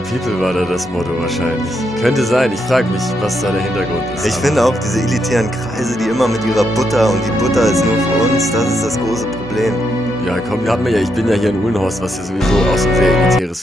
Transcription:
Already playing: double bass section F#1, grand piano F#2 C#4 B4, harp F#2 C#4 F#4, cello section F#3, violin section F#4, viola section F#4 B4
0.09 grand piano C#4, harp B4
0.38 grand piano B4, harp C#5
0.68 grand piano F#4, harp B4
0.96 harp C#3, grand piano C#3, cello section B3, violin section B4
1.25 harp C#4, grand piano C#4
1.52 harp F#4, grand piano B4
1.77 cello section A3, grand piano C#4, violin section A4, harp B4
2.05 grand piano B4, harp C#5
2.31 grand piano F#4, harp B4
2.56 double bass section B1, grand piano B1, harp B2, cello section F#3, violin section F#4, viola section D5
2.83 harp D4, grand piano D4
3.09 harp F#4, grand piano B4
3.35 grand piano D4, harp B4
3.62 grand piano B4, harp D5
3.90 grand piano F#4, harp B4
4.17 grand piano F#2, harp F#3
4.44 harp D4, grand piano D4
4.70 harp F#4, grand piano B4
4.96 grand piano D4, harp B4
5.21 grand piano B4, harp D5
5.47 grand piano F#4, harp B4
5.72 double bass section A1, grand piano A1, harp A2, cello section A3, viola section F#4 C#5, violin section A4
5.99 harp E4, grand piano E4
6.25 harp F#4, grand piano C#5
6.51 grand piano E4, harp C#5
6.76 grand piano C#5, harp E5
7.02 grand piano F#4, harp C#5
7.27 grand piano E2, harp E3, cello section C#4, violin section C#5
7.55 harp E4, grand piano E4
7.82 harp F#4, grand piano C#5
8.09 grand piano E4, harp C#5
8.36 grand piano C#5, harp E5
8.64 grand piano F#4, harp C#5
8.92 double bass section B1, grand piano B1, harp B2, cello section B3, violin section B4, viola section D5
9.21 grand piano D4, harp D4
9.50 harp F#4, grand piano B4
9.79 grand piano D4, harp B4
10.08 grand piano B4, harp D5
10.36 grand piano F#4, harp B4
10.65 grand piano F#2, harp F#3
10.94 harp D4, grand piano D4
11.23 harp F#4, grand piano B4
11.53 grand piano D4, harp B4
11.81 grand piano B4, harp D5
12.12 grand piano F#4, harp B4
12.39 double bass section B1, grand piano B1, harp B2, timpani B2, french horn F#3, french horn section F#3, cello section F#3, viola section D4 B4, clarinet F#4, oboe F#4, violin section D5, concert bass drum, crash
12.68 grand piano B3, harp B3
12.95 grand piano B4
13.22 grand piano B3, harp B4

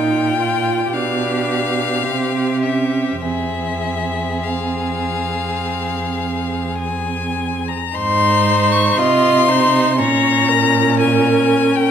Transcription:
Already playing: cello A#2, viola D#4, violin F4 G5
0.39 viola F4
0.93 cello B2, viola D4, violin G4 F5
2.03 cello C3, viola C4
2.62 viola C#4, violin E5
3.22 cello F2, viola C4, violin G#4 E5
4.44 violin F5
6.79 violin G#5
7.68 violin A#5
7.95 cello G#2, violin D#4 C6, viola C5
8.72 violin C#6
8.97 cello C3, violin F4 C6, viola D#5
9.48 violin D#4, viola C5
9.99 cello A#2, violin C#4 A#5, viola C#5
10.49 viola A#4
10.99 violin G#5
11.75 violin G5

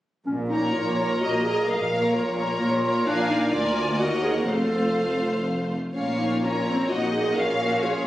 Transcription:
0.26 double bass section A#1, cello section A#2, clarinet C#4
0.50 viola section A#3 A#4, clarinet D#4, violin section C#5 A#5
0.72 double bass section A#1, cello section A#2, clarinet F4, violin section C#5
0.98 viola section A#3 A#4, violin section C#5 A#5
1.21 double bass section A#1, cello section A#2, viola section A#3 A#4, clarinet F#4, violin section D#5 A#5
1.44 viola section A#3 A#4, clarinet G#4, violin section D#5 A#5
1.68 double bass section A#1, cello section A#2, clarinet A#4, violin section F5
1.92 viola section A#3 A#4, violin section C#5 A#5
2.14 double bass section A#1, cello section A#2, clarinet F4, violin section C#5
2.37 viola section A#3 A#4, violin section C#5 A#5
2.60 double bass section A#1, cello section A#2, clarinet F4
2.84 viola section A#3 A#4, violin section C#5 A#5
3.06 double bass section A#1, cello section A#2, viola section A#3 A#4, clarinet D4, violin section D5 F5 G#5
3.31 clarinet D#4
3.50 double bass section D2, cello section D2, viola section A#3 A#4, clarinet F4, violin section D5 G#5
3.98 double bass section D#2, cello section D#2, viola section A#3 A#4, clarinet F#4, violin section D#5 F#5
4.23 clarinet G#4, violin section C#5
4.46 double bass section F1, cello section F2, viola section A3 F4, clarinet A4, violin section C5 F5
5.93 double bass section A#1, cello section A#2, viola section A#3 F4, clarinet C#4, violin section C#5 F5
6.19 clarinet D#4
6.42 viola section C#4, clarinet F4, violin section A#4 C#5 A#5
6.67 viola section C4
6.89 double bass section A#1, cello section A#2, viola section A#3 D#4, clarinet F#4, violin section D#5 F#5
7.12 clarinet G#4
7.35 double bass section A#1, cello section A#2, viola section C#4 F4, clarinet A#4, violin section C#5 F5
7.59 viola section F#4
7.81 clarinet F4, viola section G#4, violin section C#5 F5

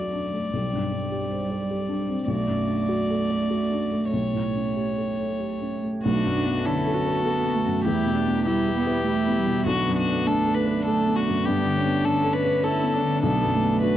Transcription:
Already playing: felt piano B1 F#2 D4 F#4 A4 D5, cello F#3, harmonium A3 F#4 D5, violin D5
0.13 felt piano D4
0.33 felt piano A3
0.52 felt piano B1, cello G3, harmonium C4 G4
0.73 felt piano G2
0.92 felt piano D4
1.12 felt piano G4
1.31 felt piano C5
1.50 felt piano D5
1.71 felt piano G4
1.89 felt piano D4
2.08 felt piano C4
2.27 felt piano B1, harmonium A3 F#4, cello A3, violin D5
2.48 felt piano F#2
2.68 felt piano D4
2.89 felt piano F#4
3.10 felt piano A4
3.30 felt piano D5
3.50 felt piano F#4
3.70 felt piano D4
3.91 felt piano A3
4.10 felt piano B1, harmonium G4 C#5, violin C#5
4.33 felt piano A2
4.56 felt piano C#4
4.76 felt piano G4
4.97 felt piano A4
5.19 felt piano C#5
5.40 felt piano G4
5.61 felt piano C#4
5.83 felt piano A3
6.02 felt piano B1, harmonium A3 F#4 B4, cello A3, viola D4, violin F#4
6.25 felt piano F#2
6.35 cello D4
6.45 felt piano B3
6.65 felt piano D3, cello C#4, viola E4, violin A4
6.87 felt piano A4
6.95 viola F#4
7.07 felt piano B4
7.25 cello B3, felt piano A4
7.45 felt piano B3
7.55 cello A3
7.66 felt piano F#2
7.85 felt piano E2, harmonium G3 E4 B4, viola E4, violin G4
8.06 felt piano B2
8.15 viola D4
8.27 felt piano B3
8.46 cello G3, viola E4, felt piano E4, violin G4
8.68 felt piano G4
8.76 cello B3
8.87 felt piano B4
9.06 cello A3, viola E4, felt piano G4
9.27 felt piano B3
9.38 cello G3
9.47 felt piano B2
9.66 felt piano B1, harmonium D3 A3, cello B3, viola D4, violin F#4
9.88 felt piano F#2
9.97 violin F#4
10.07 felt piano B3
10.26 cello A3, felt piano D4, violin A4
10.46 felt piano A4
10.54 violin B4
10.66 felt piano B4
10.85 cello A3, violin A4, felt piano A4
11.07 felt piano B3
11.16 violin F#4
11.28 felt piano F#2
11.45 felt piano G2, cello B3, viola D4, violin G4
11.65 felt piano D3
11.77 cello C#4
11.86 felt piano B3
12.04 felt piano D3, violin A4
12.24 felt piano A4
12.33 violin B4
12.45 felt piano B4
12.63 viola E4, felt piano A4, violin A4
12.83 felt piano B3
12.94 viola D4
13.03 felt piano D3
13.23 felt piano B1, cello B3, viola D4, violin A4, harmonium B4
13.44 felt piano F#2
13.54 cello A3
13.62 felt piano B3
13.82 felt piano D4, viola F#4, violin B4

